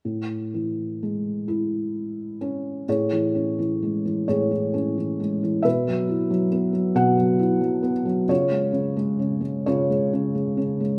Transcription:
<<
  \new Staff \with { instrumentName = "Felt piano" } { \time 6/8 \key a \major \tempo 4. = 44 << { r2. | cis''4. cis''4. | e''4 r8 fis''4 r8 | cis''4. cis''4. | } \\ { r2. | gis'4. gis'4. | b'4. r4. | eis'4. eis'4. | } >> }
  \new Staff \with { instrumentName = "Felt piano" } { \clef bass \time 6/8 \key a \major a,8 e8 gis8 e'4 cis'8 | a,16 e16 cis'16 e16 gis16 e16 a,16 e16 cis'16 e16 gis16 e16 | b,16 fis16 e'16 fis16 b16 fis16 b,16 fis16 e'16 fis16 b16 fis16 | cis16 gis16 cis16 gis16 cis16 gis16 cis16 gis16 cis16 gis16 cis16 gis16 | }
>>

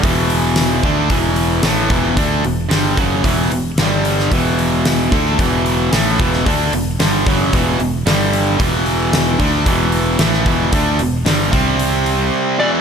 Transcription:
<<
  \new Staff \with { instrumentName = "Lead electric guitar" } { \time 4/4 \key e \minor \tempo 4 = 112 r1 | r1 | r1 | r1 |
r1 | r2. r8 d''8 | }
  \new Staff \with { instrumentName = "Distorted electric guitar" } { \clef bass \time 4/4 \key e \minor <e, b, e>4. <d a d'>8 <e, b, e>4 <a, e a>8 <e, b, e>8 | <d a d'>8 <e, b,>8 <g, d g>8 <fis, cis fis>8 <e, b, e>8 <e, b,>8 <g, d g>4 | <e, b, e>4. <d a d'>8 <e, b, e>4 <a, e a>8 <e, b, e>8 | <d a d'>8 <e, b,>8 <g, d g>8 <fis, cis fis>8 <e, b, e>8 <e, b,>8 <g, d g>4 |
<e, b, e>4. <d a d'>8 <e, b, e>4 <a, e a>8 <e, b, e>8 | <d a d'>8 <e, b,>8 <g, d g>8 <c g c'>2 <e, b, e>8 | }
  \new Staff \with { instrumentName = "Distorted electric guitar" } { \clef bass \time 4/4 \key e \minor <e, b, e>4. <d a d'>8 <e, b, e>4 <a, e a>8 <e, b, e>8 | <d a d'>8 <e, b,>8 <g, d g>8 <fis, cis fis>8 <e, b, e>8 <e, b,>8 <g, d g>4 | <e, b, e>4. <d a d'>8 <e, b, e>4 <a, e a>8 <e, b, e>8 | <d a d'>8 <e, b,>8 <g, d g>8 <fis, cis fis>8 <e, b, e>8 <e, b,>8 <g, d g>4 |
<e, b, e>4. <d a d'>8 <e, b, e>4 <a, e a>8 <e, b, e>8 | <d a d'>8 <e, b,>8 <g, d g>8 <c g c'>2 <e, b, e>8 | }
  \new Staff \with { instrumentName = "Picked electric bass" } { \clef bass \time 4/4 \key e \minor e,,4. d,8 e,,4 a,,8 e,,8 | d,8 e,,8 g,,8 fis,,8 e,,8 e,,8 g,,4 | e,,4. d,8 e,,4 a,,8 e,,8 | d,8 e,,8 g,,8 fis,,8 e,,8 e,,8 g,,4 |
e,,4. d,8 e,,4 a,,8 e,,8 | d,8 e,,8 g,,8 c,4. r4 | }
  \new DrumStaff \with { instrumentName = "Drums" } \drummode { \time 4/4 <hho bd>8 hho8 <hho sn>8 <hho bd>8 <hho bd>8 hho8 <hho sn>8 <hho bd>8 | <hho bd>8 hho8 <hho sn>8 <hho bd>8 <hho bd>8 hho8 <hho sn>8 hho16 sn16 | <hho bd>8 hho8 <hho sn>8 <hho bd>8 <hho bd>8 hho8 <hho sn>8 <hho bd>16 sn16 | <hho bd>8 hho8 <hho sn>8 <hho bd>8 <hho bd>8 hho8 <hho sn>8 hho8 |
<hho bd>8 hho8 <hho sn>8 <hho bd>8 <hho bd>8 hho8 <hho sn>16 sn16 <hho bd>8 | <hho bd>8 hho8 <hho sn>8 <hho bd>8 hho8 hho8 r4 | }
>>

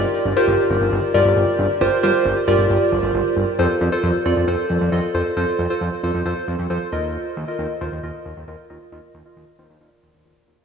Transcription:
<<
  \new Staff \with { instrumentName = "Synth keys" } { \time 4/4 \key f \mixolydian \tempo 4 = 135 <f' g' bes' d''>8 r16 <f' g' bes' c''>4~ <f' g' bes' c''>16 r8 <f' g' bes' d''>4~ <f' g' bes' d''>16 r16 | <f' g' bes' c''>8 <f' g' bes' c''>8. r16 <f' g' bes' d''>4. r4 | <f' a' c''>8 r16 <f' a' c''>8 r16 <f' a' d''>8 <f' a' c''>8. r16 <f' a' ees''>8 <f' a' c''>8 | <f' a' c''>8 r16 <f' a' c''>8 r16 <f' a' c''>8 <f' a' c''>8. r16 <f' a' c''>8 <f' bes' ees''>8~ |
<f' bes' ees''>8 r16 <f' bes' ees''>8 r16 <f' bes' c''>8 <f' bes' ees''>8. r16 <f' bes' ees''>8 <f' bes' ees''>8 | <f' bes' ees''>8 r16 <f' bes' ees''>8 r16 <f' bes' c''>8 <f' bes' d''>8. r16 <f' bes' d''>8 <f' bes' f''>8 | }
  \new Staff \with { instrumentName = "Analog synth bass" } { \clef bass \time 4/4 \key f \mixolydian r8 g,,16 r16 g,,16 r16 g,,16 g,,16 g,,16 r16 g,,16 g,,16 g,,16 r16 g,,16 r16 | g,,16 r16 g,,16 r16 g,,16 r16 g,,16 g,,16 g,,16 r16 g,,16 g,,16 g,,16 r16 g,,16 r16 | f,16 r16 f,16 r16 f,16 r16 f,16 f,16 f,16 r16 f,16 f,16 f,16 r16 f,16 r16 | f,16 r16 f,16 r16 f,16 r16 f,16 f,16 f,16 r16 f,16 f,16 f,16 r16 ees,8~ |
ees,16 r16 ees,16 r16 ees,16 r16 ees,16 ees,16 ees,16 r16 ees,16 ees,16 ees,16 r16 ees,16 r16 | ees,16 r16 ees,16 r16 ees,16 r16 ees,16 ees,16 ees,16 r16 ees,16 ees,16 ees,16 r16 ees,16 r16 | }
>>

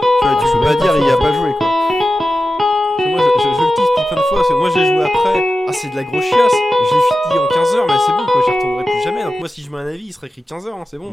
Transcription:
\new Staff \with { instrumentName = "Clean electric guitar" } { \time 4/4 \key fis \mixolydian \tempo 4 = 153 b'8 gis'8 ais'8 ais'8 cis''8 b'8 gis'4 | e'8. fis'16 gis'8 e'4 gis'4 fis'8 | b'8 gis'8 ais'8 b'8 dis''8 cis''8 b'4 | fis'8. gis'16 ais'8 fis'4 gis'4 fis'8 |
b'8 gis'8 b'8 b'8 dis''8 cis''8 b'4 | gis'8. ais'16 b'8 fis'4 gis'4 fis'8 | }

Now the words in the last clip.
Tu vois, Bah, tu peux pas dire il sûr, y a en pas joué quoi. Parce que moi, je, je- je le tease plein de fois. parce que Moi, j'ai joué après. Ah, c'est de la grosse chiasse. Mais je l'ai fini en 15 heures, mais c'est bon, quoi. J'y retournerai plus jamais. Donc, moi, si je mets un avis, il serait écrit 15 heures, hein, c'est bon.